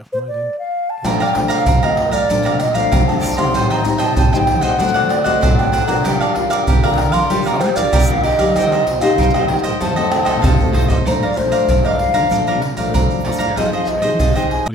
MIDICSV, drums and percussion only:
0, 0, Header, 1, 4, 480
1, 0, Start_track
1, 0, Key_signature, -2, "major"
1, 0, Tempo, 626959
1, 802, Time_signature, 4, 2, 24, 8
1, 11237, End_track
2, 0, Start_track
2, 0, Title_t, "Pandeiro"
2, 801, Note_on_c, 9, 54, 77
2, 877, Note_off_c, 9, 54, 0
2, 921, Note_on_c, 9, 54, 34
2, 997, Note_off_c, 9, 54, 0
2, 1033, Note_on_c, 9, 54, 69
2, 1109, Note_off_c, 9, 54, 0
2, 1147, Note_on_c, 9, 54, 59
2, 1224, Note_off_c, 9, 54, 0
2, 1272, Note_on_c, 9, 54, 79
2, 1349, Note_off_c, 9, 54, 0
2, 1400, Note_on_c, 9, 54, 34
2, 1477, Note_off_c, 9, 54, 0
2, 1509, Note_on_c, 9, 54, 67
2, 1586, Note_off_c, 9, 54, 0
2, 1629, Note_on_c, 9, 54, 62
2, 1705, Note_off_c, 9, 54, 0
2, 1760, Note_on_c, 9, 54, 78
2, 1836, Note_off_c, 9, 54, 0
2, 1882, Note_on_c, 9, 54, 33
2, 1959, Note_off_c, 9, 54, 0
2, 1987, Note_on_c, 9, 54, 66
2, 2064, Note_off_c, 9, 54, 0
2, 2104, Note_on_c, 9, 54, 56
2, 2181, Note_off_c, 9, 54, 0
2, 2238, Note_on_c, 9, 54, 82
2, 2314, Note_off_c, 9, 54, 0
2, 2366, Note_on_c, 9, 54, 33
2, 2443, Note_off_c, 9, 54, 0
2, 2476, Note_on_c, 9, 54, 71
2, 2552, Note_off_c, 9, 54, 0
2, 2588, Note_on_c, 9, 54, 54
2, 2665, Note_off_c, 9, 54, 0
2, 2713, Note_on_c, 9, 54, 78
2, 2789, Note_off_c, 9, 54, 0
2, 2838, Note_on_c, 9, 54, 37
2, 2915, Note_off_c, 9, 54, 0
2, 2945, Note_on_c, 9, 54, 70
2, 3021, Note_off_c, 9, 54, 0
2, 3058, Note_on_c, 9, 54, 60
2, 3134, Note_off_c, 9, 54, 0
2, 3188, Note_on_c, 9, 54, 81
2, 3264, Note_off_c, 9, 54, 0
2, 3314, Note_on_c, 9, 54, 34
2, 3390, Note_off_c, 9, 54, 0
2, 3423, Note_on_c, 9, 54, 70
2, 3499, Note_off_c, 9, 54, 0
2, 3539, Note_on_c, 9, 54, 64
2, 3616, Note_off_c, 9, 54, 0
2, 3671, Note_on_c, 9, 54, 78
2, 3748, Note_off_c, 9, 54, 0
2, 3797, Note_on_c, 9, 54, 33
2, 3873, Note_off_c, 9, 54, 0
2, 3908, Note_on_c, 9, 54, 70
2, 3984, Note_off_c, 9, 54, 0
2, 4024, Note_on_c, 9, 54, 61
2, 4101, Note_off_c, 9, 54, 0
2, 4157, Note_on_c, 9, 54, 84
2, 4233, Note_off_c, 9, 54, 0
2, 4281, Note_on_c, 9, 54, 33
2, 4357, Note_off_c, 9, 54, 0
2, 4390, Note_on_c, 9, 54, 74
2, 4466, Note_off_c, 9, 54, 0
2, 4503, Note_on_c, 9, 54, 58
2, 4580, Note_off_c, 9, 54, 0
2, 4631, Note_on_c, 9, 54, 84
2, 4708, Note_off_c, 9, 54, 0
2, 4757, Note_on_c, 9, 54, 36
2, 4834, Note_off_c, 9, 54, 0
2, 4868, Note_on_c, 9, 54, 69
2, 4944, Note_off_c, 9, 54, 0
2, 4977, Note_on_c, 9, 54, 61
2, 5054, Note_off_c, 9, 54, 0
2, 5109, Note_on_c, 9, 54, 75
2, 5185, Note_off_c, 9, 54, 0
2, 5233, Note_on_c, 9, 54, 34
2, 5309, Note_off_c, 9, 54, 0
2, 5343, Note_on_c, 9, 54, 64
2, 5419, Note_off_c, 9, 54, 0
2, 5461, Note_on_c, 9, 54, 62
2, 5538, Note_off_c, 9, 54, 0
2, 5590, Note_on_c, 9, 54, 78
2, 5666, Note_off_c, 9, 54, 0
2, 5716, Note_on_c, 9, 54, 35
2, 5793, Note_off_c, 9, 54, 0
2, 5823, Note_on_c, 9, 54, 71
2, 5900, Note_off_c, 9, 54, 0
2, 5940, Note_on_c, 9, 54, 58
2, 6017, Note_off_c, 9, 54, 0
2, 6069, Note_on_c, 9, 54, 86
2, 6146, Note_off_c, 9, 54, 0
2, 6195, Note_on_c, 9, 54, 33
2, 6271, Note_off_c, 9, 54, 0
2, 6305, Note_on_c, 9, 54, 69
2, 6382, Note_off_c, 9, 54, 0
2, 6422, Note_on_c, 9, 54, 59
2, 6498, Note_off_c, 9, 54, 0
2, 6552, Note_on_c, 9, 54, 83
2, 6629, Note_off_c, 9, 54, 0
2, 6678, Note_on_c, 9, 54, 35
2, 6754, Note_off_c, 9, 54, 0
2, 6789, Note_on_c, 9, 54, 73
2, 6866, Note_off_c, 9, 54, 0
2, 6901, Note_on_c, 9, 54, 60
2, 6978, Note_off_c, 9, 54, 0
2, 7029, Note_on_c, 9, 54, 77
2, 7106, Note_off_c, 9, 54, 0
2, 7154, Note_on_c, 9, 54, 35
2, 7230, Note_off_c, 9, 54, 0
2, 7261, Note_on_c, 9, 54, 68
2, 7337, Note_off_c, 9, 54, 0
2, 7379, Note_on_c, 9, 54, 59
2, 7456, Note_off_c, 9, 54, 0
2, 7509, Note_on_c, 9, 54, 78
2, 7585, Note_off_c, 9, 54, 0
2, 7636, Note_on_c, 9, 54, 33
2, 7712, Note_off_c, 9, 54, 0
2, 7745, Note_on_c, 9, 54, 67
2, 7822, Note_off_c, 9, 54, 0
2, 7857, Note_on_c, 9, 54, 58
2, 7934, Note_off_c, 9, 54, 0
2, 7990, Note_on_c, 9, 54, 80
2, 8066, Note_off_c, 9, 54, 0
2, 8119, Note_on_c, 9, 54, 33
2, 8195, Note_off_c, 9, 54, 0
2, 8227, Note_on_c, 9, 54, 68
2, 8303, Note_off_c, 9, 54, 0
2, 8343, Note_on_c, 9, 54, 58
2, 8420, Note_off_c, 9, 54, 0
2, 8473, Note_on_c, 9, 54, 76
2, 8550, Note_off_c, 9, 54, 0
2, 8596, Note_on_c, 9, 54, 34
2, 8673, Note_off_c, 9, 54, 0
2, 8706, Note_on_c, 9, 54, 65
2, 8783, Note_off_c, 9, 54, 0
2, 8818, Note_on_c, 9, 54, 56
2, 8895, Note_off_c, 9, 54, 0
2, 8946, Note_on_c, 9, 54, 77
2, 9023, Note_off_c, 9, 54, 0
2, 9072, Note_on_c, 9, 54, 31
2, 9149, Note_off_c, 9, 54, 0
2, 9181, Note_on_c, 9, 54, 63
2, 9258, Note_off_c, 9, 54, 0
2, 9294, Note_on_c, 9, 54, 57
2, 9371, Note_off_c, 9, 54, 0
2, 9426, Note_on_c, 9, 54, 71
2, 9502, Note_off_c, 9, 54, 0
2, 9547, Note_on_c, 9, 54, 32
2, 9624, Note_off_c, 9, 54, 0
2, 9661, Note_on_c, 9, 54, 64
2, 9737, Note_off_c, 9, 54, 0
2, 9776, Note_on_c, 9, 54, 56
2, 9852, Note_off_c, 9, 54, 0
2, 9910, Note_on_c, 9, 54, 76
2, 9986, Note_off_c, 9, 54, 0
2, 10032, Note_on_c, 9, 54, 30
2, 10109, Note_off_c, 9, 54, 0
2, 10142, Note_on_c, 9, 54, 65
2, 10218, Note_off_c, 9, 54, 0
2, 10259, Note_on_c, 9, 54, 54
2, 10335, Note_off_c, 9, 54, 0
2, 10391, Note_on_c, 9, 54, 77
2, 10468, Note_off_c, 9, 54, 0
2, 10511, Note_on_c, 9, 54, 33
2, 10588, Note_off_c, 9, 54, 0
2, 10620, Note_on_c, 9, 54, 69
2, 10697, Note_off_c, 9, 54, 0
2, 10735, Note_on_c, 9, 54, 56
2, 10812, Note_off_c, 9, 54, 0
2, 10868, Note_on_c, 9, 54, 75
2, 10944, Note_off_c, 9, 54, 0
2, 10999, Note_on_c, 9, 54, 32
2, 11075, Note_off_c, 9, 54, 0
2, 11109, Note_on_c, 9, 54, 63
2, 11185, Note_off_c, 9, 54, 0
2, 11237, End_track
3, 0, Start_track
3, 0, Title_t, "Tamborim"
3, 801, Note_on_c, 9, 60, 80
3, 877, Note_off_c, 9, 60, 0
3, 921, Note_on_c, 9, 60, 84
3, 997, Note_off_c, 9, 60, 0
3, 1147, Note_on_c, 9, 60, 79
3, 1224, Note_off_c, 9, 60, 0
3, 1400, Note_on_c, 9, 60, 79
3, 1477, Note_off_c, 9, 60, 0
3, 1509, Note_on_c, 9, 60, 80
3, 1586, Note_off_c, 9, 60, 0
3, 1882, Note_on_c, 9, 60, 81
3, 1959, Note_off_c, 9, 60, 0
3, 1987, Note_on_c, 9, 60, 76
3, 2064, Note_off_c, 9, 60, 0
3, 2238, Note_on_c, 9, 60, 79
3, 2314, Note_off_c, 9, 60, 0
3, 2366, Note_on_c, 9, 60, 74
3, 2443, Note_off_c, 9, 60, 0
3, 2588, Note_on_c, 9, 60, 83
3, 2665, Note_off_c, 9, 60, 0
3, 2713, Note_on_c, 9, 60, 79
3, 2789, Note_off_c, 9, 60, 0
3, 2838, Note_on_c, 9, 60, 82
3, 2915, Note_off_c, 9, 60, 0
3, 3058, Note_on_c, 9, 60, 81
3, 3134, Note_off_c, 9, 60, 0
3, 3314, Note_on_c, 9, 60, 78
3, 3390, Note_off_c, 9, 60, 0
3, 3423, Note_on_c, 9, 60, 75
3, 3499, Note_off_c, 9, 60, 0
3, 3797, Note_on_c, 9, 60, 80
3, 3873, Note_off_c, 9, 60, 0
3, 3908, Note_on_c, 9, 60, 83
3, 3984, Note_off_c, 9, 60, 0
3, 4157, Note_on_c, 9, 60, 81
3, 4233, Note_off_c, 9, 60, 0
3, 4281, Note_on_c, 9, 60, 77
3, 4357, Note_off_c, 9, 60, 0
3, 4503, Note_on_c, 9, 60, 79
3, 4580, Note_off_c, 9, 60, 0
3, 4631, Note_on_c, 9, 60, 83
3, 4708, Note_off_c, 9, 60, 0
3, 4757, Note_on_c, 9, 60, 81
3, 4834, Note_off_c, 9, 60, 0
3, 4977, Note_on_c, 9, 60, 84
3, 5054, Note_off_c, 9, 60, 0
3, 5233, Note_on_c, 9, 60, 78
3, 5309, Note_off_c, 9, 60, 0
3, 5343, Note_on_c, 9, 60, 84
3, 5419, Note_off_c, 9, 60, 0
3, 5716, Note_on_c, 9, 60, 79
3, 5793, Note_off_c, 9, 60, 0
3, 5823, Note_on_c, 9, 60, 80
3, 5900, Note_off_c, 9, 60, 0
3, 6069, Note_on_c, 9, 60, 86
3, 6146, Note_off_c, 9, 60, 0
3, 6195, Note_on_c, 9, 60, 78
3, 6271, Note_off_c, 9, 60, 0
3, 6422, Note_on_c, 9, 60, 79
3, 6498, Note_off_c, 9, 60, 0
3, 6552, Note_on_c, 9, 60, 83
3, 6629, Note_off_c, 9, 60, 0
3, 6678, Note_on_c, 9, 60, 80
3, 6754, Note_off_c, 9, 60, 0
3, 6901, Note_on_c, 9, 60, 84
3, 6978, Note_off_c, 9, 60, 0
3, 7154, Note_on_c, 9, 60, 85
3, 7230, Note_off_c, 9, 60, 0
3, 7261, Note_on_c, 9, 60, 80
3, 7337, Note_off_c, 9, 60, 0
3, 7636, Note_on_c, 9, 60, 86
3, 7712, Note_off_c, 9, 60, 0
3, 7745, Note_on_c, 9, 60, 88
3, 7822, Note_off_c, 9, 60, 0
3, 7857, Note_on_c, 9, 60, 100
3, 7934, Note_off_c, 9, 60, 0
3, 11237, End_track
4, 0, Start_track
4, 0, Title_t, "Drums"
4, 801, Note_on_c, 9, 82, 82
4, 801, Note_on_c, 9, 87, 59
4, 877, Note_off_c, 9, 82, 0
4, 877, Note_off_c, 9, 87, 0
4, 921, Note_on_c, 9, 82, 36
4, 997, Note_off_c, 9, 82, 0
4, 1033, Note_on_c, 9, 87, 34
4, 1109, Note_off_c, 9, 87, 0
4, 1147, Note_on_c, 9, 82, 84
4, 1224, Note_off_c, 9, 82, 0
4, 1272, Note_on_c, 9, 82, 84
4, 1272, Note_on_c, 9, 87, 100
4, 1349, Note_off_c, 9, 82, 0
4, 1349, Note_off_c, 9, 87, 0
4, 1400, Note_on_c, 9, 82, 32
4, 1477, Note_off_c, 9, 82, 0
4, 1629, Note_on_c, 9, 82, 87
4, 1629, Note_on_c, 9, 87, 35
4, 1705, Note_off_c, 9, 82, 0
4, 1705, Note_off_c, 9, 87, 0
4, 1760, Note_on_c, 9, 82, 79
4, 1760, Note_on_c, 9, 87, 57
4, 1836, Note_off_c, 9, 82, 0
4, 1836, Note_off_c, 9, 87, 0
4, 1882, Note_on_c, 9, 82, 33
4, 1959, Note_off_c, 9, 82, 0
4, 1987, Note_on_c, 9, 82, 67
4, 2064, Note_off_c, 9, 82, 0
4, 2104, Note_on_c, 9, 82, 83
4, 2104, Note_on_c, 9, 87, 34
4, 2181, Note_off_c, 9, 82, 0
4, 2181, Note_off_c, 9, 87, 0
4, 2238, Note_on_c, 9, 82, 84
4, 2238, Note_on_c, 9, 87, 103
4, 2314, Note_off_c, 9, 82, 0
4, 2314, Note_off_c, 9, 87, 0
4, 2366, Note_on_c, 9, 82, 33
4, 2443, Note_off_c, 9, 82, 0
4, 2476, Note_on_c, 9, 87, 32
4, 2552, Note_off_c, 9, 87, 0
4, 2588, Note_on_c, 9, 82, 78
4, 2588, Note_on_c, 9, 87, 32
4, 2665, Note_off_c, 9, 82, 0
4, 2665, Note_off_c, 9, 87, 0
4, 2713, Note_on_c, 9, 82, 83
4, 2713, Note_on_c, 9, 87, 59
4, 2789, Note_off_c, 9, 82, 0
4, 2789, Note_off_c, 9, 87, 0
4, 2838, Note_on_c, 9, 82, 36
4, 2915, Note_off_c, 9, 82, 0
4, 2945, Note_on_c, 9, 82, 73
4, 2945, Note_on_c, 9, 87, 35
4, 3021, Note_off_c, 9, 82, 0
4, 3021, Note_off_c, 9, 87, 0
4, 3058, Note_on_c, 9, 82, 83
4, 3134, Note_off_c, 9, 82, 0
4, 3188, Note_on_c, 9, 82, 75
4, 3188, Note_on_c, 9, 87, 106
4, 3264, Note_off_c, 9, 82, 0
4, 3264, Note_off_c, 9, 87, 0
4, 3314, Note_on_c, 9, 82, 34
4, 3390, Note_off_c, 9, 82, 0
4, 3539, Note_on_c, 9, 82, 88
4, 3539, Note_on_c, 9, 87, 35
4, 3616, Note_off_c, 9, 82, 0
4, 3616, Note_off_c, 9, 87, 0
4, 3671, Note_on_c, 9, 82, 79
4, 3671, Note_on_c, 9, 87, 57
4, 3748, Note_off_c, 9, 82, 0
4, 3748, Note_off_c, 9, 87, 0
4, 3797, Note_on_c, 9, 82, 34
4, 3873, Note_off_c, 9, 82, 0
4, 4024, Note_on_c, 9, 82, 79
4, 4024, Note_on_c, 9, 87, 34
4, 4101, Note_off_c, 9, 82, 0
4, 4101, Note_off_c, 9, 87, 0
4, 4157, Note_on_c, 9, 82, 80
4, 4157, Note_on_c, 9, 87, 100
4, 4233, Note_off_c, 9, 82, 0
4, 4233, Note_off_c, 9, 87, 0
4, 4281, Note_on_c, 9, 82, 32
4, 4357, Note_off_c, 9, 82, 0
4, 4390, Note_on_c, 9, 82, 71
4, 4466, Note_off_c, 9, 82, 0
4, 4503, Note_on_c, 9, 82, 76
4, 4503, Note_on_c, 9, 87, 33
4, 4580, Note_off_c, 9, 82, 0
4, 4580, Note_off_c, 9, 87, 0
4, 4631, Note_on_c, 9, 82, 81
4, 4631, Note_on_c, 9, 87, 55
4, 4708, Note_off_c, 9, 82, 0
4, 4708, Note_off_c, 9, 87, 0
4, 4757, Note_on_c, 9, 82, 34
4, 4834, Note_off_c, 9, 82, 0
4, 4868, Note_on_c, 9, 87, 33
4, 4944, Note_off_c, 9, 87, 0
4, 4977, Note_on_c, 9, 82, 84
4, 5054, Note_off_c, 9, 82, 0
4, 5109, Note_on_c, 9, 82, 82
4, 5109, Note_on_c, 9, 87, 103
4, 5185, Note_off_c, 9, 82, 0
4, 5185, Note_off_c, 9, 87, 0
4, 5233, Note_on_c, 9, 82, 34
4, 5309, Note_off_c, 9, 82, 0
4, 5461, Note_on_c, 9, 82, 84
4, 5461, Note_on_c, 9, 87, 37
4, 5538, Note_off_c, 9, 82, 0
4, 5538, Note_off_c, 9, 87, 0
4, 5590, Note_on_c, 9, 82, 78
4, 5590, Note_on_c, 9, 87, 56
4, 5666, Note_off_c, 9, 82, 0
4, 5666, Note_off_c, 9, 87, 0
4, 5716, Note_on_c, 9, 82, 32
4, 5793, Note_off_c, 9, 82, 0
4, 5823, Note_on_c, 9, 82, 68
4, 5900, Note_off_c, 9, 82, 0
4, 5940, Note_on_c, 9, 82, 86
4, 5940, Note_on_c, 9, 87, 35
4, 6017, Note_off_c, 9, 82, 0
4, 6017, Note_off_c, 9, 87, 0
4, 6069, Note_on_c, 9, 82, 85
4, 6069, Note_on_c, 9, 87, 106
4, 6146, Note_off_c, 9, 82, 0
4, 6146, Note_off_c, 9, 87, 0
4, 6195, Note_on_c, 9, 82, 34
4, 6271, Note_off_c, 9, 82, 0
4, 6305, Note_on_c, 9, 87, 33
4, 6382, Note_off_c, 9, 87, 0
4, 6422, Note_on_c, 9, 82, 81
4, 6422, Note_on_c, 9, 87, 35
4, 6498, Note_off_c, 9, 82, 0
4, 6498, Note_off_c, 9, 87, 0
4, 6552, Note_on_c, 9, 82, 81
4, 6552, Note_on_c, 9, 87, 59
4, 6629, Note_off_c, 9, 82, 0
4, 6629, Note_off_c, 9, 87, 0
4, 6678, Note_on_c, 9, 82, 36
4, 6754, Note_off_c, 9, 82, 0
4, 6789, Note_on_c, 9, 87, 36
4, 6866, Note_off_c, 9, 87, 0
4, 6901, Note_on_c, 9, 82, 86
4, 6978, Note_off_c, 9, 82, 0
4, 7029, Note_on_c, 9, 82, 75
4, 7029, Note_on_c, 9, 87, 97
4, 7106, Note_off_c, 9, 82, 0
4, 7106, Note_off_c, 9, 87, 0
4, 7154, Note_on_c, 9, 82, 33
4, 7230, Note_off_c, 9, 82, 0
4, 7379, Note_on_c, 9, 82, 84
4, 7379, Note_on_c, 9, 87, 36
4, 7456, Note_off_c, 9, 82, 0
4, 7456, Note_off_c, 9, 87, 0
4, 7509, Note_on_c, 9, 82, 76
4, 7509, Note_on_c, 9, 87, 56
4, 7585, Note_off_c, 9, 82, 0
4, 7585, Note_off_c, 9, 87, 0
4, 7636, Note_on_c, 9, 82, 36
4, 7712, Note_off_c, 9, 82, 0
4, 7857, Note_on_c, 9, 82, 81
4, 7857, Note_on_c, 9, 87, 34
4, 7934, Note_off_c, 9, 82, 0
4, 7934, Note_off_c, 9, 87, 0
4, 7990, Note_on_c, 9, 82, 81
4, 7990, Note_on_c, 9, 87, 108
4, 8066, Note_off_c, 9, 82, 0
4, 8066, Note_off_c, 9, 87, 0
4, 8119, Note_on_c, 9, 82, 33
4, 8119, Note_on_c, 9, 87, 85
4, 8195, Note_off_c, 9, 82, 0
4, 8195, Note_off_c, 9, 87, 0
4, 8227, Note_on_c, 9, 87, 105
4, 8303, Note_off_c, 9, 87, 0
4, 8343, Note_on_c, 9, 82, 81
4, 8343, Note_on_c, 9, 87, 90
4, 8420, Note_off_c, 9, 82, 0
4, 8420, Note_off_c, 9, 87, 0
4, 8473, Note_on_c, 9, 82, 73
4, 8473, Note_on_c, 9, 87, 55
4, 8550, Note_off_c, 9, 82, 0
4, 8550, Note_off_c, 9, 87, 0
4, 8596, Note_on_c, 9, 82, 33
4, 8673, Note_off_c, 9, 82, 0
4, 8706, Note_on_c, 9, 82, 70
4, 8706, Note_on_c, 9, 87, 32
4, 8783, Note_off_c, 9, 82, 0
4, 8783, Note_off_c, 9, 87, 0
4, 8818, Note_on_c, 9, 82, 81
4, 8895, Note_off_c, 9, 82, 0
4, 8946, Note_on_c, 9, 82, 73
4, 8946, Note_on_c, 9, 87, 92
4, 9023, Note_off_c, 9, 82, 0
4, 9023, Note_off_c, 9, 87, 0
4, 9072, Note_on_c, 9, 82, 31
4, 9149, Note_off_c, 9, 82, 0
4, 9294, Note_on_c, 9, 82, 80
4, 9294, Note_on_c, 9, 87, 34
4, 9371, Note_off_c, 9, 82, 0
4, 9371, Note_off_c, 9, 87, 0
4, 9426, Note_on_c, 9, 82, 74
4, 9426, Note_on_c, 9, 87, 54
4, 9502, Note_off_c, 9, 82, 0
4, 9502, Note_off_c, 9, 87, 0
4, 9547, Note_on_c, 9, 82, 30
4, 9624, Note_off_c, 9, 82, 0
4, 9776, Note_on_c, 9, 82, 76
4, 9776, Note_on_c, 9, 87, 33
4, 9852, Note_off_c, 9, 82, 0
4, 9852, Note_off_c, 9, 87, 0
4, 9910, Note_on_c, 9, 82, 79
4, 9910, Note_on_c, 9, 87, 99
4, 9986, Note_off_c, 9, 82, 0
4, 9986, Note_off_c, 9, 87, 0
4, 10032, Note_on_c, 9, 82, 33
4, 10109, Note_off_c, 9, 82, 0
4, 10259, Note_on_c, 9, 82, 77
4, 10259, Note_on_c, 9, 87, 31
4, 10335, Note_off_c, 9, 82, 0
4, 10335, Note_off_c, 9, 87, 0
4, 10391, Note_on_c, 9, 82, 80
4, 10391, Note_on_c, 9, 87, 58
4, 10468, Note_off_c, 9, 82, 0
4, 10468, Note_off_c, 9, 87, 0
4, 10511, Note_on_c, 9, 82, 32
4, 10588, Note_off_c, 9, 82, 0
4, 10620, Note_on_c, 9, 87, 34
4, 10697, Note_off_c, 9, 87, 0
4, 10735, Note_on_c, 9, 82, 82
4, 10812, Note_off_c, 9, 82, 0
4, 10868, Note_on_c, 9, 82, 78
4, 10868, Note_on_c, 9, 87, 96
4, 10944, Note_off_c, 9, 82, 0
4, 10944, Note_off_c, 9, 87, 0
4, 10999, Note_on_c, 9, 82, 34
4, 11075, Note_off_c, 9, 82, 0
4, 11237, End_track
0, 0, End_of_file